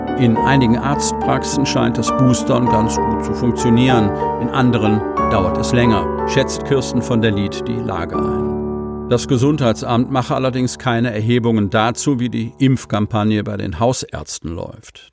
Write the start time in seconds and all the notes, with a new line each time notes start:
Already playing: D2 A2 B3 C4 D4 F#4 G4 A4 F#5 G5 A5
0.07 D4 F#4 F#5
0.23 C4
0.36 D2 A#4 A#5
0.52 D4
0.67 A#3
0.80 D4
0.93 A#3 A4 A5
1.09 A3
1.22 D4 G4 G5
1.38 A#3
1.53 D3
1.67 D4
1.81 A#3
1.94 D4
2.07 A#3 D5 D6
2.25 A3
2.39 D4
2.53 A#3
2.66 D2 A#4 A#5
2.82 D4
2.96 G4 A#4 A#5
3.13 D4
3.29 G4
3.44 F#4
3.58 G4 A4 A5
3.76 D4
3.89 D3 G4 G5
4.06 D4
4.20 G4 A#4 A#5
4.39 D4
4.55 G4
4.71 F#4
4.85 G4 G5
5.02 D4
5.17 D2 C#5 C#6
5.36 C#4
5.51 G4
5.69 C#4
5.84 G4 B4 B5
6.03 F#4
6.18 G4 A4 A5
6.38 E4
6.56 D2
6.75 C#4
6.94 G4
7.14 C#4
7.32 G4
7.54 F#4
7.74 G4
7.94 E4
8.13 D2 A2 F#3 A3 D4 F#4 D6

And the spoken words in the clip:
In einigen Arztpraxen scheint das Boostern ganz gut zu funktionieren, in anderen dauert es länger, schätzt Kirsten von der Lied die Lage ein. Das Gesundheitsamt mache allerdings keine Erhebungen dazu, wie die Impfkampagne bei den Hausärzten läuft.